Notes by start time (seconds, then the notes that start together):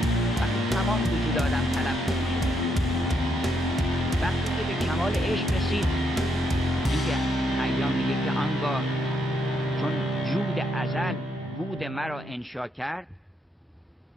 Already playing: A#2 F3 G#3 D4 F4 D5 G5 A#5
0.03 A#1 A#2 F3 A#3, kick, ride
0.37 G#2 A#2 F3 G#3 D4 F4, kick, ride
0.70 A#1 A#2 F3 G#3 D4 F4, snare, ride
1.04 A#1 F3 A#3, kick, ride
1.38 F1 F2 C3 F3 G#3 C4 F4, kick, ride
1.74 ride
2.08 F1 F2 C3 F3, snare, ride
2.42 kick, ride
2.76 F1 F2 C3 F3, kick, ride
3.09 D#2 F2 C3 F3 G#3 C4 F4, kick, ride
3.42 F1 F2 C3 F3 G#3 C4 F4, snare, ride
3.78 F1 C3 F3, kick, ride
4.11 F1 F2 C3 F3 G#3 C4 F4, kick, ride
4.46 ride
4.80 F1 F2 C3 F3, snare, ride
5.15 kick, ride
5.48 F1 F2 C3 F3, kick, ride
5.82 D#2 F2 C3 F3 G#3 C4 F4, kick, ride
6.16 F1 F2 C3 F3 G#3 C4 F4, snare, ride
6.50 F1 C3 F3, kick, ride
6.84 C2 C3 D#3 G3 D#4 G4, kick, crash
6.88 C4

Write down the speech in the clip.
وقتی تمام وجود آدم طلب شد میشه عشق. وقتی که به کمال عشق رسید اینکه خیام میگه که آنگاه چون جود ازل بود مرا انشا کرد